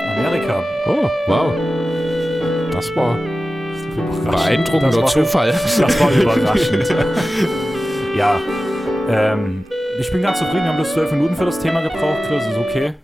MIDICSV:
0, 0, Header, 1, 3, 480
1, 0, Start_track
1, 0, Key_signature, 2, "minor"
1, 0, Tempo, 560748
1, 377, Time_signature, 4, 2, 24, 8
1, 11018, End_track
2, 0, Start_track
2, 0, Title_t, "Alto saxophone"
2, 0, Program_c, 0, 65
2, 0, Note_on_c, 0, 76, 119
2, 378, Note_on_c, 0, 74, 112
2, 391, Note_off_c, 0, 76, 0
2, 1346, Note_on_c, 0, 71, 106
2, 1359, Note_off_c, 0, 74, 0
2, 2307, Note_on_c, 0, 69, 87
2, 2320, Note_off_c, 0, 71, 0
2, 2794, Note_on_c, 0, 67, 86
2, 2807, Note_off_c, 0, 69, 0
2, 3516, Note_off_c, 0, 67, 0
2, 3750, Note_on_c, 0, 76, 113
2, 4232, Note_on_c, 0, 74, 108
2, 4245, Note_off_c, 0, 76, 0
2, 5192, Note_on_c, 0, 71, 109
2, 5205, Note_off_c, 0, 74, 0
2, 6145, Note_on_c, 0, 69, 95
2, 6158, Note_off_c, 0, 71, 0
2, 6631, Note_on_c, 0, 67, 94
2, 6644, Note_off_c, 0, 69, 0
2, 7824, Note_off_c, 0, 67, 0
2, 8310, Note_on_c, 0, 71, 98
2, 8750, Note_off_c, 0, 71, 0
2, 8793, Note_on_c, 0, 78, 113
2, 9009, Note_off_c, 0, 78, 0
2, 9027, Note_on_c, 0, 78, 100
2, 9246, Note_off_c, 0, 78, 0
2, 9272, Note_on_c, 0, 74, 94
2, 9712, Note_off_c, 0, 74, 0
2, 9995, Note_on_c, 0, 76, 110
2, 10166, Note_off_c, 0, 76, 0
2, 10184, Note_on_c, 0, 78, 76
2, 10226, Note_on_c, 0, 76, 113
2, 10239, Note_off_c, 0, 78, 0
2, 10712, Note_on_c, 0, 74, 100
2, 10725, Note_off_c, 0, 76, 0
2, 10945, Note_off_c, 0, 74, 0
2, 10959, Note_on_c, 0, 74, 101
2, 11018, Note_off_c, 0, 74, 0
2, 11018, End_track
3, 0, Start_track
3, 0, Title_t, "Grand piano"
3, 0, Program_c, 1, 0
3, 0, Control_c, 1, 64, 127
3, 0, Note_on_c, 1, 55, 91
3, 0, Note_on_c, 1, 59, 88
3, 0, Note_on_c, 1, 61, 85
3, 0, Note_on_c, 1, 69, 98
3, 0, Note_on_c, 1, 71, 99
3, 138, Note_off_c, 1, 55, 0
3, 138, Note_on_c, 1, 55, 103
3, 140, Note_off_c, 1, 59, 0
3, 140, Note_on_c, 1, 59, 90
3, 145, Note_off_c, 1, 61, 0
3, 145, Note_on_c, 1, 61, 98
3, 147, Note_off_c, 1, 69, 0
3, 147, Note_on_c, 1, 69, 122
3, 237, Note_off_c, 1, 55, 0
3, 239, Note_off_c, 1, 59, 0
3, 241, Note_off_c, 1, 61, 0
3, 242, Note_off_c, 1, 69, 0
3, 283, Note_on_c, 1, 55, 89
3, 288, Note_on_c, 1, 59, 83
3, 289, Note_on_c, 1, 61, 83
3, 293, Note_on_c, 1, 69, 97
3, 378, Note_off_c, 1, 55, 0
3, 380, Note_off_c, 1, 59, 0
3, 381, Note_off_c, 1, 61, 0
3, 383, Note_off_c, 1, 69, 0
3, 389, Control_c, 1, 64, 0
3, 392, Note_off_c, 1, 71, 0
3, 520, Control_c, 1, 64, 127
3, 1098, Note_on_c, 1, 52, 90
3, 1101, Note_on_c, 1, 59, 84
3, 1104, Note_on_c, 1, 61, 93
3, 1108, Note_on_c, 1, 62, 84
3, 1111, Note_on_c, 1, 69, 109
3, 1198, Note_off_c, 1, 52, 0
3, 1199, Note_off_c, 1, 59, 0
3, 1201, Note_off_c, 1, 61, 0
3, 1203, Note_off_c, 1, 62, 0
3, 1204, Note_off_c, 1, 69, 0
3, 1245, Note_on_c, 1, 52, 73
3, 1248, Note_on_c, 1, 59, 68
3, 1249, Note_on_c, 1, 61, 63
3, 1254, Note_on_c, 1, 62, 67
3, 1255, Note_on_c, 1, 69, 81
3, 1309, Note_off_c, 1, 52, 0
3, 1311, Note_off_c, 1, 59, 0
3, 1311, Note_off_c, 1, 61, 0
3, 1314, Note_off_c, 1, 62, 0
3, 1315, Note_off_c, 1, 69, 0
3, 1338, Note_on_c, 1, 52, 76
3, 1342, Note_on_c, 1, 59, 72
3, 1345, Note_on_c, 1, 61, 71
3, 1348, Note_on_c, 1, 62, 74
3, 1349, Note_on_c, 1, 69, 88
3, 1838, Note_off_c, 1, 52, 0
3, 1840, Note_off_c, 1, 59, 0
3, 1841, Note_off_c, 1, 61, 0
3, 1843, Note_off_c, 1, 62, 0
3, 1843, Note_off_c, 1, 69, 0
3, 2059, Note_on_c, 1, 52, 100
3, 2061, Note_on_c, 1, 59, 87
3, 2063, Note_on_c, 1, 61, 83
3, 2065, Note_on_c, 1, 62, 87
3, 2068, Note_on_c, 1, 69, 108
3, 2298, Note_off_c, 1, 52, 0
3, 2299, Note_off_c, 1, 59, 0
3, 2300, Note_off_c, 1, 61, 0
3, 2301, Note_off_c, 1, 62, 0
3, 2303, Note_off_c, 1, 69, 0
3, 2309, Control_c, 1, 64, 0
3, 2436, Control_c, 1, 64, 127
3, 2539, Note_on_c, 1, 52, 82
3, 2544, Note_on_c, 1, 55, 77
3, 2546, Note_on_c, 1, 62, 73
3, 2550, Note_on_c, 1, 78, 92
3, 3138, Note_off_c, 1, 52, 0
3, 3140, Note_off_c, 1, 55, 0
3, 3142, Note_off_c, 1, 62, 0
3, 3143, Note_off_c, 1, 78, 0
3, 3401, Note_on_c, 1, 52, 85
3, 3405, Note_on_c, 1, 55, 83
3, 3409, Note_on_c, 1, 62, 84
3, 3413, Note_on_c, 1, 66, 98
3, 3648, Note_off_c, 1, 52, 0
3, 3650, Note_off_c, 1, 55, 0
3, 3652, Note_off_c, 1, 62, 0
3, 3654, Note_off_c, 1, 66, 0
3, 3740, Note_on_c, 1, 52, 81
3, 3745, Note_on_c, 1, 55, 71
3, 3748, Note_on_c, 1, 62, 76
3, 3750, Note_on_c, 1, 66, 86
3, 4219, Note_off_c, 1, 52, 0
3, 4221, Note_off_c, 1, 55, 0
3, 4223, Note_off_c, 1, 62, 0
3, 4224, Note_off_c, 1, 66, 0
3, 4227, Control_c, 1, 64, 0
3, 4398, Control_c, 1, 64, 127
3, 4936, Note_on_c, 1, 52, 96
3, 4940, Note_on_c, 1, 59, 83
3, 4943, Note_on_c, 1, 61, 89
3, 4943, Note_on_c, 1, 62, 93
3, 4948, Note_on_c, 1, 69, 104
3, 5036, Note_off_c, 1, 52, 0
3, 5038, Note_off_c, 1, 59, 0
3, 5040, Note_off_c, 1, 61, 0
3, 5040, Note_off_c, 1, 62, 0
3, 5043, Note_off_c, 1, 69, 0
3, 5086, Note_on_c, 1, 52, 78
3, 5088, Note_on_c, 1, 59, 72
3, 5091, Note_on_c, 1, 61, 69
3, 5091, Note_on_c, 1, 62, 68
3, 5095, Note_on_c, 1, 69, 83
3, 5150, Note_off_c, 1, 52, 0
3, 5151, Note_off_c, 1, 59, 0
3, 5152, Note_off_c, 1, 61, 0
3, 5153, Note_off_c, 1, 62, 0
3, 5154, Note_off_c, 1, 69, 0
3, 5178, Note_on_c, 1, 52, 83
3, 5181, Note_on_c, 1, 59, 80
3, 5182, Note_on_c, 1, 61, 76
3, 5186, Note_on_c, 1, 62, 75
3, 5188, Note_on_c, 1, 69, 92
3, 5678, Note_off_c, 1, 52, 0
3, 5679, Note_off_c, 1, 59, 0
3, 5680, Note_off_c, 1, 61, 0
3, 5682, Note_off_c, 1, 62, 0
3, 5683, Note_off_c, 1, 69, 0
3, 5899, Note_on_c, 1, 52, 94
3, 5901, Note_on_c, 1, 59, 86
3, 5904, Note_on_c, 1, 61, 82
3, 5906, Note_on_c, 1, 62, 88
3, 5910, Note_on_c, 1, 69, 111
3, 6139, Note_off_c, 1, 52, 0
3, 6140, Note_off_c, 1, 59, 0
3, 6141, Note_off_c, 1, 61, 0
3, 6142, Note_off_c, 1, 62, 0
3, 6144, Note_off_c, 1, 69, 0
3, 6148, Control_c, 1, 64, 0
3, 6276, Control_c, 1, 64, 127
3, 6379, Note_on_c, 1, 55, 77
3, 6381, Note_on_c, 1, 59, 75
3, 6385, Note_on_c, 1, 60, 60
3, 6390, Note_on_c, 1, 69, 88
3, 6441, Note_on_c, 1, 61, 75
3, 6449, Note_off_c, 1, 60, 0
3, 6978, Note_off_c, 1, 55, 0
3, 6979, Note_off_c, 1, 59, 0
3, 6983, Note_off_c, 1, 69, 0
3, 7009, Note_off_c, 1, 61, 0
3, 7243, Note_on_c, 1, 55, 94
3, 7246, Note_on_c, 1, 59, 87
3, 7250, Note_on_c, 1, 61, 83
3, 7253, Note_on_c, 1, 69, 99
3, 7489, Note_off_c, 1, 55, 0
3, 7491, Note_off_c, 1, 59, 0
3, 7492, Note_off_c, 1, 61, 0
3, 7494, Note_off_c, 1, 69, 0
3, 7579, Note_on_c, 1, 55, 87
3, 7583, Note_on_c, 1, 59, 93
3, 7585, Note_on_c, 1, 61, 90
3, 7589, Note_on_c, 1, 69, 113
3, 8058, Note_off_c, 1, 55, 0
3, 8060, Note_off_c, 1, 59, 0
3, 8061, Note_off_c, 1, 61, 0
3, 8063, Note_off_c, 1, 69, 0
3, 8067, Control_c, 1, 64, 0
3, 8205, Control_c, 1, 64, 127
3, 8777, Note_on_c, 1, 59, 77
3, 8780, Note_on_c, 1, 62, 76
3, 8782, Note_on_c, 1, 64, 68
3, 8786, Note_on_c, 1, 69, 76
3, 8788, Note_on_c, 1, 73, 88
3, 8877, Note_off_c, 1, 59, 0
3, 8879, Note_off_c, 1, 62, 0
3, 8880, Note_off_c, 1, 64, 0
3, 8882, Note_off_c, 1, 69, 0
3, 8882, Note_off_c, 1, 73, 0
3, 8923, Note_on_c, 1, 59, 72
3, 8927, Note_on_c, 1, 62, 68
3, 8928, Note_on_c, 1, 64, 67
3, 8930, Note_on_c, 1, 69, 64
3, 8934, Note_on_c, 1, 71, 74
3, 8988, Note_off_c, 1, 59, 0
3, 8990, Note_off_c, 1, 62, 0
3, 8991, Note_off_c, 1, 64, 0
3, 8992, Note_off_c, 1, 69, 0
3, 8994, Note_off_c, 1, 71, 0
3, 9017, Note_on_c, 1, 59, 79
3, 9020, Note_on_c, 1, 62, 70
3, 9021, Note_on_c, 1, 64, 68
3, 9023, Note_on_c, 1, 69, 72
3, 9027, Note_on_c, 1, 73, 91
3, 9518, Note_off_c, 1, 59, 0
3, 9519, Note_off_c, 1, 62, 0
3, 9519, Note_off_c, 1, 64, 0
3, 9520, Note_off_c, 1, 69, 0
3, 9522, Note_off_c, 1, 73, 0
3, 9738, Note_on_c, 1, 59, 76
3, 9739, Note_on_c, 1, 62, 77
3, 9742, Note_on_c, 1, 64, 75
3, 9745, Note_on_c, 1, 69, 76
3, 9748, Note_on_c, 1, 73, 90
3, 9978, Note_off_c, 1, 59, 0
3, 9978, Note_off_c, 1, 62, 0
3, 9980, Note_off_c, 1, 64, 0
3, 9981, Note_off_c, 1, 69, 0
3, 9983, Note_off_c, 1, 73, 0
3, 9987, Control_c, 1, 64, 0
3, 10157, Control_c, 1, 64, 127
3, 10213, Note_on_c, 1, 55, 88
3, 10218, Note_on_c, 1, 64, 77
3, 10223, Note_on_c, 1, 66, 74
3, 10224, Note_on_c, 1, 74, 89
3, 10815, Note_off_c, 1, 55, 0
3, 10817, Note_off_c, 1, 64, 0
3, 10820, Note_off_c, 1, 66, 0
3, 10820, Note_off_c, 1, 74, 0
3, 11018, End_track
0, 0, End_of_file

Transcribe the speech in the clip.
Amerika. Oh, wow. Das war Das war überraschend. beeindruckender das war, Zufall. Das war überraschend. ja. Ähm, ich bin ganz zufrieden. Wir haben bloß zwölf Minuten für das Thema gebraucht, Chris. Ist okay.